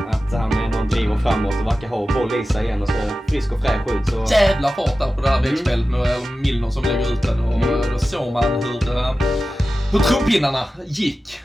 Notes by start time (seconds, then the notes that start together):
0.13 G1, kick, closed hi-hat
0.33 G2 D3
0.51 G1 D4 G4 A#4, kick, closed hi-hat
0.71 D4 G4 A#4, closed hi-hat
0.91 A#1, kick, cross-stick, closed hi-hat
1.30 G1 D4 G4 A#4, kick, closed hi-hat
1.50 D4 G4 A#4, closed hi-hat
1.70 kick, closed hi-hat
2.09 D4 G4 A#4, kick, closed hi-hat
2.29 D4 G4 A#4, closed hi-hat
2.49 G1, kick, cross-stick, closed hi-hat
2.88 F1 D4 G4 A#4, kick, open hi-hat
3.08 D4 G4 A#4, closed hi-hat
3.28 G1, kick, closed hi-hat
3.67 D4 G4 A#4, kick, closed hi-hat
3.88 G#1 D4 G4 A#4, closed hi-hat
4.07 G1, kick, cross-stick, closed hi-hat
4.47 D4 G4 A#4, kick, closed hi-hat
4.67 D4 G4 A#4, closed hi-hat
4.86 G1, kick, cross-stick, closed hi-hat
5.25 C2 D4 G4 A#4, kick, closed hi-hat
5.46 D4 G4 A#4, closed hi-hat
5.65 A#1, kick, cross-stick, closed hi-hat
6.05 D4 G4 A#4, kick, open hi-hat
6.24 D4 G4 A#4, closed hi-hat
6.44 G1, kick, closed hi-hat
6.83 G1 D4 G4 A#4 D5, kick, closed hi-hat
7.03 D4 G4 A#4, closed hi-hat
7.23 A#1, kick, cross-stick, closed hi-hat
7.44 A#4 D5
7.62 G1 D4 G4 A#4 D5, kick, closed hi-hat
7.82 D4 G4 A#4, closed hi-hat
8.02 kick, cross-stick, closed hi-hat
8.22 A#4 D5
8.41 D4 G4 A#4 D5, kick, closed hi-hat
8.61 D4 G4 A#4, closed hi-hat
8.81 G1, kick, cross-stick, closed hi-hat
9.20 F1 D4 G4 A#4 D5, kick, open hi-hat
9.40 D4 G4 A#4, closed hi-hat
9.59 G1, kick, crash
9.99 D4 G4 A#4 D5, kick, closed hi-hat
10.19 G#1 D4 G4 A#4, closed hi-hat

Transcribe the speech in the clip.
Att han ändå driver framåt och verkar ha boll i sig igen och ser frisk och fräsch ut. Så... Jävla fart där på det här Mm. vägspelet med eller Milner som lägger ut den och Mm. eh, då såg man hur eh, hur trumpinnarna gick.